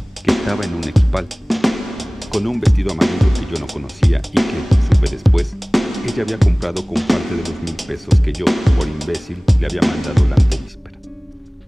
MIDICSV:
0, 0, Header, 1, 2, 480
1, 0, Start_track
1, 0, Tempo, 681818
1, 677, Time_signature, 4, 2, 24, 8
1, 7522, End_track
2, 0, Start_track
2, 0, Title_t, "Drums"
2, 115, Note_on_c, 9, 42, 54
2, 186, Note_off_c, 9, 42, 0
2, 200, Note_on_c, 9, 38, 117
2, 205, Note_on_c, 9, 40, 92
2, 207, Note_on_c, 9, 42, 102
2, 271, Note_off_c, 9, 38, 0
2, 276, Note_off_c, 9, 40, 0
2, 277, Note_off_c, 9, 42, 0
2, 345, Note_on_c, 9, 42, 37
2, 415, Note_off_c, 9, 42, 0
2, 441, Note_on_c, 9, 42, 73
2, 512, Note_off_c, 9, 42, 0
2, 583, Note_on_c, 9, 42, 55
2, 653, Note_off_c, 9, 42, 0
2, 677, Note_on_c, 9, 36, 114
2, 678, Note_on_c, 9, 42, 80
2, 747, Note_off_c, 9, 36, 0
2, 749, Note_off_c, 9, 42, 0
2, 821, Note_on_c, 9, 42, 38
2, 891, Note_off_c, 9, 42, 0
2, 922, Note_on_c, 9, 42, 81
2, 993, Note_off_c, 9, 42, 0
2, 1057, Note_on_c, 9, 38, 40
2, 1066, Note_on_c, 9, 42, 52
2, 1127, Note_off_c, 9, 38, 0
2, 1136, Note_off_c, 9, 42, 0
2, 1154, Note_on_c, 9, 38, 106
2, 1157, Note_on_c, 9, 42, 105
2, 1159, Note_on_c, 9, 40, 82
2, 1225, Note_off_c, 9, 38, 0
2, 1227, Note_off_c, 9, 42, 0
2, 1230, Note_off_c, 9, 40, 0
2, 1406, Note_on_c, 9, 42, 62
2, 1476, Note_off_c, 9, 42, 0
2, 1560, Note_on_c, 9, 42, 55
2, 1631, Note_off_c, 9, 42, 0
2, 1643, Note_on_c, 9, 42, 103
2, 1714, Note_off_c, 9, 42, 0
2, 1869, Note_on_c, 9, 42, 68
2, 1877, Note_on_c, 9, 36, 96
2, 1939, Note_off_c, 9, 42, 0
2, 1947, Note_off_c, 9, 36, 0
2, 2036, Note_on_c, 9, 42, 53
2, 2106, Note_off_c, 9, 42, 0
2, 2120, Note_on_c, 9, 38, 117
2, 2125, Note_on_c, 9, 40, 96
2, 2127, Note_on_c, 9, 42, 102
2, 2191, Note_off_c, 9, 38, 0
2, 2196, Note_off_c, 9, 40, 0
2, 2197, Note_off_c, 9, 42, 0
2, 2260, Note_on_c, 9, 36, 97
2, 2264, Note_on_c, 9, 42, 39
2, 2331, Note_off_c, 9, 36, 0
2, 2335, Note_off_c, 9, 42, 0
2, 2361, Note_on_c, 9, 42, 71
2, 2431, Note_off_c, 9, 42, 0
2, 2503, Note_on_c, 9, 42, 56
2, 2573, Note_off_c, 9, 42, 0
2, 2598, Note_on_c, 9, 42, 77
2, 2669, Note_off_c, 9, 42, 0
2, 2741, Note_on_c, 9, 42, 37
2, 2811, Note_off_c, 9, 42, 0
2, 2836, Note_on_c, 9, 36, 87
2, 2843, Note_on_c, 9, 42, 82
2, 2907, Note_off_c, 9, 36, 0
2, 2913, Note_off_c, 9, 42, 0
2, 2986, Note_on_c, 9, 42, 53
2, 3057, Note_off_c, 9, 42, 0
2, 3075, Note_on_c, 9, 38, 102
2, 3078, Note_on_c, 9, 42, 104
2, 3080, Note_on_c, 9, 40, 84
2, 3146, Note_off_c, 9, 38, 0
2, 3148, Note_off_c, 9, 42, 0
2, 3151, Note_off_c, 9, 40, 0
2, 3319, Note_on_c, 9, 36, 96
2, 3327, Note_on_c, 9, 42, 64
2, 3390, Note_off_c, 9, 36, 0
2, 3397, Note_off_c, 9, 42, 0
2, 3463, Note_on_c, 9, 36, 101
2, 3481, Note_on_c, 9, 42, 56
2, 3533, Note_off_c, 9, 36, 0
2, 3551, Note_off_c, 9, 42, 0
2, 3564, Note_on_c, 9, 42, 100
2, 3634, Note_off_c, 9, 42, 0
2, 3703, Note_on_c, 9, 36, 106
2, 3773, Note_off_c, 9, 36, 0
2, 3789, Note_on_c, 9, 42, 68
2, 3860, Note_off_c, 9, 42, 0
2, 3956, Note_on_c, 9, 42, 52
2, 4027, Note_off_c, 9, 42, 0
2, 4041, Note_on_c, 9, 38, 116
2, 4046, Note_on_c, 9, 40, 92
2, 4047, Note_on_c, 9, 42, 104
2, 4111, Note_off_c, 9, 38, 0
2, 4116, Note_off_c, 9, 40, 0
2, 4118, Note_off_c, 9, 42, 0
2, 4185, Note_on_c, 9, 42, 38
2, 4255, Note_off_c, 9, 42, 0
2, 4282, Note_on_c, 9, 42, 76
2, 4352, Note_off_c, 9, 42, 0
2, 4423, Note_on_c, 9, 42, 56
2, 4494, Note_off_c, 9, 42, 0
2, 4517, Note_on_c, 9, 36, 117
2, 4518, Note_on_c, 9, 42, 81
2, 4587, Note_off_c, 9, 36, 0
2, 4589, Note_off_c, 9, 42, 0
2, 4661, Note_on_c, 9, 42, 37
2, 4731, Note_off_c, 9, 42, 0
2, 4763, Note_on_c, 9, 42, 81
2, 4833, Note_off_c, 9, 42, 0
2, 4897, Note_on_c, 9, 38, 40
2, 4906, Note_on_c, 9, 42, 53
2, 4968, Note_off_c, 9, 38, 0
2, 4977, Note_off_c, 9, 42, 0
2, 4995, Note_on_c, 9, 38, 105
2, 4998, Note_on_c, 9, 42, 101
2, 5000, Note_on_c, 9, 40, 83
2, 5066, Note_off_c, 9, 38, 0
2, 5068, Note_off_c, 9, 42, 0
2, 5070, Note_off_c, 9, 40, 0
2, 5247, Note_on_c, 9, 42, 66
2, 5317, Note_off_c, 9, 42, 0
2, 5400, Note_on_c, 9, 42, 58
2, 5470, Note_off_c, 9, 42, 0
2, 5483, Note_on_c, 9, 42, 103
2, 5553, Note_off_c, 9, 42, 0
2, 5709, Note_on_c, 9, 42, 68
2, 5716, Note_on_c, 9, 36, 102
2, 5779, Note_off_c, 9, 42, 0
2, 5787, Note_off_c, 9, 36, 0
2, 5875, Note_on_c, 9, 42, 52
2, 5946, Note_off_c, 9, 42, 0
2, 5960, Note_on_c, 9, 38, 120
2, 5965, Note_on_c, 9, 40, 92
2, 5967, Note_on_c, 9, 42, 101
2, 6031, Note_off_c, 9, 38, 0
2, 6036, Note_off_c, 9, 40, 0
2, 6037, Note_off_c, 9, 42, 0
2, 6100, Note_on_c, 9, 36, 98
2, 6105, Note_on_c, 9, 42, 37
2, 6171, Note_off_c, 9, 36, 0
2, 6175, Note_off_c, 9, 42, 0
2, 6201, Note_on_c, 9, 42, 72
2, 6272, Note_off_c, 9, 42, 0
2, 6343, Note_on_c, 9, 42, 55
2, 6413, Note_off_c, 9, 42, 0
2, 6438, Note_on_c, 9, 42, 80
2, 6509, Note_off_c, 9, 42, 0
2, 6676, Note_on_c, 9, 36, 88
2, 6682, Note_on_c, 9, 42, 83
2, 6747, Note_off_c, 9, 36, 0
2, 6753, Note_off_c, 9, 42, 0
2, 6826, Note_on_c, 9, 42, 54
2, 6896, Note_off_c, 9, 42, 0
2, 6914, Note_on_c, 9, 38, 103
2, 6917, Note_on_c, 9, 42, 101
2, 6919, Note_on_c, 9, 40, 86
2, 6985, Note_off_c, 9, 38, 0
2, 6987, Note_off_c, 9, 42, 0
2, 6990, Note_off_c, 9, 40, 0
2, 7068, Note_on_c, 9, 42, 37
2, 7138, Note_off_c, 9, 42, 0
2, 7159, Note_on_c, 9, 36, 96
2, 7166, Note_on_c, 9, 42, 65
2, 7229, Note_off_c, 9, 36, 0
2, 7237, Note_off_c, 9, 42, 0
2, 7303, Note_on_c, 9, 36, 100
2, 7320, Note_on_c, 9, 42, 56
2, 7373, Note_off_c, 9, 36, 0
2, 7391, Note_off_c, 9, 42, 0
2, 7403, Note_on_c, 9, 42, 102
2, 7474, Note_off_c, 9, 42, 0
2, 7522, End_track
0, 0, End_of_file